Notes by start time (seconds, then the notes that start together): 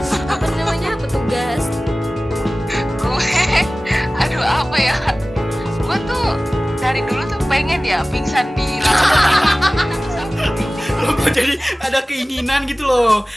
Already playing: D3 A3 C#4 F#4
0.00 F#4
0.12 D2 F#4, snare
0.26 closed hi-hat
0.41 A1 E3 A3 C#4 G#4, kick, closed hi-hat
0.55 closed hi-hat
0.70 E3, closed hi-hat
0.85 closed hi-hat
0.99 A1 C#4, closed hi-hat
1.14 E3 A3 C#4 G#4, kick, closed hi-hat
1.28 G#4, snare
1.43 closed hi-hat
1.57 A1 E3 A3 C#4 E4, kick, closed hi-hat
1.72 closed hi-hat
1.87 A1 E3 A3 C#4 G#4, kick, closed hi-hat
2.02 closed hi-hat
2.16 A1 C#4, closed hi-hat
2.30 E3 A3 C#4 G#4, closed hi-hat
2.45 A1 G#4, snare
2.60 closed hi-hat
2.73 A#1 E3 G#3 A3 C#4 G#4, closed hi-hat
2.89 closed hi-hat
3.03 B1 F#3 A3 B3 D4 A4, kick, closed hi-hat
3.18 closed hi-hat
3.32 B1 D4, closed hi-hat
3.47 F#3 B3 D4 A4, kick, closed hi-hat
3.61 F#4, snare
3.77 closed hi-hat
3.90 B1 F#3 B3 D4 A4, kick, closed hi-hat
4.06 closed hi-hat
4.19 B1 F#3 B3 D4 E4 F#4, kick, closed hi-hat
4.34 closed hi-hat
4.49 B1 D4, closed hi-hat
4.63 F#5, closed hi-hat
4.78 B1 E4 E5, snare
4.92 F#4 D5, closed hi-hat
5.07 G#1 A3 C#5, kick, closed hi-hat
5.22 B4, closed hi-hat
5.36 A1 E3 A3 C#4 G#4, kick, closed hi-hat
5.51 closed hi-hat
5.65 A1 C#4, closed hi-hat
5.79 E3 A3 C#4 G#4, kick, closed hi-hat
5.94 G#4, snare
6.09 closed hi-hat
6.23 A1 E3 A3 C#4 G#4, kick, closed hi-hat
6.38 closed hi-hat
6.52 A1 E3 A3 C#4 G#4, kick, closed hi-hat
6.68 closed hi-hat
6.82 A1 C#4, closed hi-hat
6.96 E3 A3 C#4 G#4, closed hi-hat
7.11 A1 G#4, snare
7.26 closed hi-hat
7.39 D2 D3 F#3 A3 C#4 F#4, kick, closed hi-hat
7.55 closed hi-hat
7.69 F#3, closed hi-hat
7.84 closed hi-hat
7.98 D2 C#4, closed hi-hat
8.13 D3 A3 C#4 F#4, kick, closed hi-hat
8.27 F#4, snare
8.42 closed hi-hat
8.56 D2 D3 A3 C#4 F#4, kick, closed hi-hat
8.71 closed hi-hat
8.85 D2 D3 A3 C#4 F#4, kick, closed hi-hat
9.00 closed hi-hat
9.15 D2 C#4 F#5, kick, closed hi-hat
9.29 D3 A3 C#4 F#4, closed hi-hat
9.44 D2 F#4 G#5, snare
9.59 closed hi-hat
9.73 A1 E3 A3 C#4 G#4, kick, closed hi-hat
9.88 closed hi-hat
10.02 E3, closed hi-hat
10.17 closed hi-hat
10.31 A1 C#4, closed hi-hat
10.45 E3 A3 C#4 G#4, kick, closed hi-hat
10.60 G#4, snare
10.75 closed hi-hat
10.89 A1 E3 A3 B3 C#4 G#4, kick, closed hi-hat
11.04 C#4, closed hi-hat
11.18 A1 E3 A3 C#4 G#4, kick, closed hi-hat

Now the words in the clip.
apa namanya petugas? Gue aduh apa ya? Gue tuh dari dulu tuh pengen ya pingsan di lapangan lo kok jadi ada keinginan gitu loh?